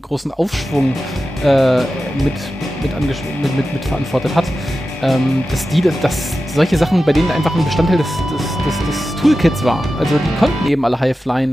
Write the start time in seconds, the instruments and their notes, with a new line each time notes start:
0.53 distorted electric guitar G2 D3 G3 B3 D4, kick, closed hi-hat
0.75 closed hi-hat
0.94 distorted electric guitar D3 G3 B3 D4, snare, closed hi-hat
1.16 kick, closed hi-hat
1.36 distorted electric guitar G2 D3 G3 B3 D4, kick, closed hi-hat
1.57 distorted electric guitar G3 B3 D4, closed hi-hat
1.77 distorted electric guitar D3 G3 B3 D4, snare, closed hi-hat
1.97 distorted electric guitar G3 B3 D4, closed hi-hat
2.18 distorted electric guitar G2 D3 G3 B3 D4, kick, closed hi-hat
2.40 closed hi-hat
2.60 distorted electric guitar D3 G3 B3 D4, snare, closed hi-hat
2.82 kick, closed hi-hat
3.02 distorted electric guitar G2 D3 G3 B3 D4, kick, closed hi-hat
3.22 distorted electric guitar G3 B3 D4, closed hi-hat
3.43 distorted electric guitar D3 G3 B3 D4, snare, closed hi-hat
3.64 distorted electric guitar G3 B3 D4, closed hi-hat
3.85 distorted electric guitar G2 D3 G3 B3 D4, kick, closed hi-hat
4.06 closed hi-hat
4.26 distorted electric guitar D3 G3 B3 D4, snare, closed hi-hat
4.47 kick, closed hi-hat
4.68 distorted electric guitar G2 D3 G3 B3 D4, kick, closed hi-hat
4.88 distorted electric guitar G3 B3 D4, closed hi-hat
5.08 distorted electric guitar D3 G3 B3 D4, snare, closed hi-hat
5.29 distorted electric guitar G3 B3 D4, closed hi-hat
5.49 distorted electric guitar G2 D3 G3 B3 D4, kick, closed hi-hat
5.70 closed hi-hat
5.90 distorted electric guitar D3 G3 B3 D4, snare, closed hi-hat
6.11 kick, closed hi-hat
6.31 distorted electric guitar G2 D3 G3 B3 D4, kick, closed hi-hat
6.52 distorted electric guitar G3 B3 D4, closed hi-hat
6.73 lead electric guitar F#4, kick, crash
6.97 lead electric guitar G4
7.15 picked electric bass G1, distorted electric guitar G2 D3 G3, lead electric guitar B4, kick, crash
7.35 picked electric bass G1, distorted electric guitar G2 D3
7.56 picked electric bass G1, distorted electric guitar G2 D3, lead electric guitar A4, snare, open hi-hat
7.77 distorted electric guitar G2 D3, kick
7.97 picked electric bass G1, distorted electric guitar G2 D3, lead electric guitar B4, open hi-hat
8.17 distorted electric guitar G2 D3, kick
8.38 picked electric bass E1, distorted electric guitar G2 D3, lead electric guitar B4, snare, open hi-hat
8.59 picked electric bass G1, distorted electric guitar G2 D3 G3, kick
8.80 picked electric bass G1, distorted electric guitar G2 D3 G3, lead electric guitar D5, kick, open hi-hat
9.01 picked electric bass G1, distorted electric guitar G2 D3
9.21 picked electric bass G1, distorted electric guitar G2 D3, snare, open hi-hat
9.41 picked electric bass G1, distorted electric guitar G2 D3, kick
9.62 picked electric bass G1, distorted electric guitar G2 D3, open hi-hat
9.83 picked electric bass B1, distorted electric guitar G2 D3, kick
10.04 picked electric bass C2, distorted electric guitar C3 G3 C4, lead electric guitar F#4, snare, open hi-hat
10.24 picked electric bass C2, distorted electric guitar C3 G3 C4, lead electric guitar G4, kick
10.44 picked electric bass G1, distorted electric guitar G2 D3 G3, lead electric guitar B4, kick, open hi-hat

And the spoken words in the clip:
großen Aufschwung äh, mit, mit, mit, mit, mit verantwortet hat, ähm, dass die, dass solche Sachen bei denen einfach ein Bestandteil des, des, des, des Toolkits war. Also die mhm. konnten eben alle Highflyen.